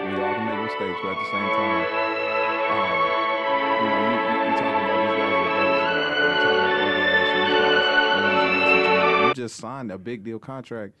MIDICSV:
0, 0, Header, 1, 6, 480
1, 0, Start_track
1, 0, Key_signature, 3, "major"
1, 0, Tempo, 887574
1, 518, Time_signature, 3, 2, 24, 8
1, 518, Tempo, 829876
1, 998, Tempo, 814111
1, 3398, Tempo, 786370
1, 5518, End_track
2, 0, Start_track
2, 0, Title_t, "Violin section"
2, 0, Program_c, 0, 48
2, 35, Note_on_c, 0, 81, 73
2, 265, Note_off_c, 0, 81, 0
2, 288, Note_on_c, 0, 83, 76
2, 517, Note_on_c, 0, 85, 90
2, 520, Note_off_c, 0, 83, 0
2, 997, Note_off_c, 0, 85, 0
2, 1004, Note_on_c, 0, 88, 93
2, 1477, Note_on_c, 0, 85, 102
2, 1479, Note_off_c, 0, 88, 0
2, 1954, Note_on_c, 0, 83, 96
2, 1959, Note_off_c, 0, 85, 0
2, 2438, Note_off_c, 0, 83, 0
2, 2442, Note_on_c, 0, 81, 95
2, 2792, Note_off_c, 0, 81, 0
2, 2809, Note_on_c, 0, 83, 85
2, 2922, Note_on_c, 0, 85, 97
2, 2924, Note_off_c, 0, 83, 0
2, 3157, Note_off_c, 0, 85, 0
2, 3172, Note_on_c, 0, 88, 105
2, 3403, Note_on_c, 0, 90, 110
2, 3405, Note_off_c, 0, 88, 0
2, 3885, Note_on_c, 0, 93, 117
2, 3889, Note_off_c, 0, 90, 0
2, 4371, Note_off_c, 0, 93, 0
2, 4376, Note_on_c, 0, 90, 124
2, 4847, Note_on_c, 0, 88, 127
2, 4849, Note_off_c, 0, 90, 0
2, 5320, Note_off_c, 0, 88, 0
2, 5325, Note_on_c, 0, 86, 112
2, 5518, Note_off_c, 0, 86, 0
2, 5518, End_track
3, 0, Start_track
3, 0, Title_t, "Violin section"
3, 0, Program_c, 1, 48
3, 0, Note_on_c, 1, 74, 58
3, 0, Note_on_c, 1, 78, 58
3, 384, Note_off_c, 1, 78, 0
3, 385, Note_off_c, 1, 74, 0
3, 748, Note_on_c, 1, 69, 56
3, 750, Note_on_c, 1, 73, 57
3, 1222, Note_off_c, 1, 69, 0
3, 1223, Note_off_c, 1, 73, 0
3, 1229, Note_on_c, 1, 69, 59
3, 1230, Note_on_c, 1, 73, 57
3, 1702, Note_off_c, 1, 69, 0
3, 1702, Note_off_c, 1, 73, 0
3, 1710, Note_on_c, 1, 73, 60
3, 1715, Note_on_c, 1, 69, 60
3, 1951, Note_off_c, 1, 73, 0
3, 1954, Note_off_c, 1, 69, 0
3, 1961, Note_on_c, 1, 69, 60
3, 1961, Note_on_c, 1, 73, 58
3, 2197, Note_off_c, 1, 69, 0
3, 2197, Note_off_c, 1, 73, 0
3, 2205, Note_on_c, 1, 69, 62
3, 2209, Note_on_c, 1, 73, 61
3, 2671, Note_off_c, 1, 69, 0
3, 2673, Note_off_c, 1, 73, 0
3, 2681, Note_on_c, 1, 73, 63
3, 2685, Note_on_c, 1, 69, 59
3, 3151, Note_off_c, 1, 73, 0
3, 3154, Note_off_c, 1, 69, 0
3, 3166, Note_on_c, 1, 69, 65
3, 3166, Note_on_c, 1, 73, 65
3, 3397, Note_off_c, 1, 73, 0
3, 3398, Note_off_c, 1, 69, 0
3, 3639, Note_on_c, 1, 73, 65
3, 3640, Note_on_c, 1, 69, 66
3, 4118, Note_off_c, 1, 69, 0
3, 4118, Note_off_c, 1, 73, 0
3, 4125, Note_on_c, 1, 73, 70
3, 4127, Note_on_c, 1, 69, 68
3, 4600, Note_off_c, 1, 73, 0
3, 4601, Note_off_c, 1, 69, 0
3, 4609, Note_on_c, 1, 69, 74
3, 4610, Note_on_c, 1, 73, 71
3, 4841, Note_off_c, 1, 69, 0
3, 4841, Note_off_c, 1, 73, 0
3, 4844, Note_on_c, 1, 74, 77
3, 4848, Note_on_c, 1, 69, 72
3, 5068, Note_off_c, 1, 69, 0
3, 5069, Note_off_c, 1, 74, 0
3, 5075, Note_on_c, 1, 69, 75
3, 5077, Note_on_c, 1, 74, 77
3, 5518, Note_off_c, 1, 69, 0
3, 5518, Note_off_c, 1, 74, 0
3, 5518, End_track
4, 0, Start_track
4, 0, Title_t, "Viola section"
4, 0, Program_c, 2, 48
4, 37, Note_on_c, 2, 66, 62
4, 278, Note_off_c, 2, 66, 0
4, 281, Note_on_c, 2, 69, 58
4, 516, Note_off_c, 2, 69, 0
4, 752, Note_on_c, 2, 64, 63
4, 753, Note_on_c, 2, 52, 64
4, 1224, Note_off_c, 2, 64, 0
4, 1225, Note_off_c, 2, 52, 0
4, 1239, Note_on_c, 2, 64, 64
4, 1240, Note_on_c, 2, 52, 61
4, 1706, Note_off_c, 2, 52, 0
4, 1707, Note_off_c, 2, 64, 0
4, 1713, Note_on_c, 2, 52, 57
4, 1713, Note_on_c, 2, 64, 61
4, 1948, Note_off_c, 2, 64, 0
4, 1952, Note_off_c, 2, 52, 0
4, 1955, Note_on_c, 2, 64, 59
4, 1956, Note_on_c, 2, 57, 57
4, 2192, Note_off_c, 2, 57, 0
4, 2193, Note_off_c, 2, 64, 0
4, 2199, Note_on_c, 2, 57, 64
4, 2200, Note_on_c, 2, 64, 64
4, 2668, Note_off_c, 2, 57, 0
4, 2668, Note_off_c, 2, 64, 0
4, 2679, Note_on_c, 2, 57, 70
4, 2679, Note_on_c, 2, 64, 70
4, 3150, Note_off_c, 2, 64, 0
4, 3151, Note_off_c, 2, 57, 0
4, 3156, Note_on_c, 2, 64, 62
4, 3160, Note_on_c, 2, 57, 66
4, 3393, Note_off_c, 2, 64, 0
4, 3394, Note_off_c, 2, 57, 0
4, 3638, Note_on_c, 2, 66, 70
4, 3640, Note_on_c, 2, 57, 69
4, 4117, Note_off_c, 2, 66, 0
4, 4118, Note_off_c, 2, 57, 0
4, 4129, Note_on_c, 2, 57, 77
4, 4133, Note_on_c, 2, 66, 79
4, 4602, Note_off_c, 2, 57, 0
4, 4603, Note_off_c, 2, 66, 0
4, 4614, Note_on_c, 2, 57, 69
4, 4614, Note_on_c, 2, 66, 75
4, 4842, Note_off_c, 2, 66, 0
4, 4843, Note_off_c, 2, 57, 0
4, 4849, Note_on_c, 2, 57, 74
4, 4849, Note_on_c, 2, 66, 75
4, 5074, Note_off_c, 2, 57, 0
4, 5074, Note_off_c, 2, 66, 0
4, 5081, Note_on_c, 2, 57, 83
4, 5081, Note_on_c, 2, 66, 85
4, 5518, Note_off_c, 2, 57, 0
4, 5518, Note_off_c, 2, 66, 0
4, 5518, End_track
5, 0, Start_track
5, 0, Title_t, "Cello section"
5, 0, Program_c, 3, 48
5, 0, Note_on_c, 3, 62, 78
5, 264, Note_off_c, 3, 62, 0
5, 525, Note_on_c, 3, 45, 78
5, 945, Note_off_c, 3, 45, 0
5, 1000, Note_on_c, 3, 45, 76
5, 1420, Note_off_c, 3, 45, 0
5, 1481, Note_on_c, 3, 45, 72
5, 1904, Note_off_c, 3, 45, 0
5, 1964, Note_on_c, 3, 49, 83
5, 2387, Note_off_c, 3, 49, 0
5, 2442, Note_on_c, 3, 49, 86
5, 2863, Note_off_c, 3, 49, 0
5, 2923, Note_on_c, 3, 49, 78
5, 3345, Note_off_c, 3, 49, 0
5, 3403, Note_on_c, 3, 50, 89
5, 3832, Note_off_c, 3, 50, 0
5, 3893, Note_on_c, 3, 50, 89
5, 4317, Note_off_c, 3, 50, 0
5, 4375, Note_on_c, 3, 50, 87
5, 4793, Note_off_c, 3, 50, 0
5, 4851, Note_on_c, 3, 42, 97
5, 5266, Note_off_c, 3, 42, 0
5, 5324, Note_on_c, 3, 42, 99
5, 5518, Note_off_c, 3, 42, 0
5, 5518, End_track
6, 0, Start_track
6, 0, Title_t, "Double bass section"
6, 0, Program_c, 4, 48
6, 0, Note_on_c, 4, 38, 61
6, 389, Note_off_c, 4, 38, 0
6, 516, Note_on_c, 4, 33, 79
6, 940, Note_off_c, 4, 33, 0
6, 994, Note_on_c, 4, 33, 69
6, 1417, Note_off_c, 4, 33, 0
6, 1474, Note_on_c, 4, 33, 70
6, 1900, Note_off_c, 4, 33, 0
6, 1958, Note_on_c, 4, 37, 84
6, 2384, Note_off_c, 4, 37, 0
6, 2439, Note_on_c, 4, 37, 78
6, 2861, Note_off_c, 4, 37, 0
6, 2918, Note_on_c, 4, 37, 74
6, 3343, Note_off_c, 4, 37, 0
6, 3401, Note_on_c, 4, 38, 92
6, 3831, Note_off_c, 4, 38, 0
6, 3888, Note_on_c, 4, 38, 84
6, 4315, Note_off_c, 4, 38, 0
6, 4372, Note_on_c, 4, 38, 91
6, 4791, Note_off_c, 4, 38, 0
6, 4842, Note_on_c, 4, 30, 102
6, 5261, Note_off_c, 4, 30, 0
6, 5315, Note_on_c, 4, 30, 97
6, 5518, Note_off_c, 4, 30, 0
6, 5518, End_track
0, 0, End_of_file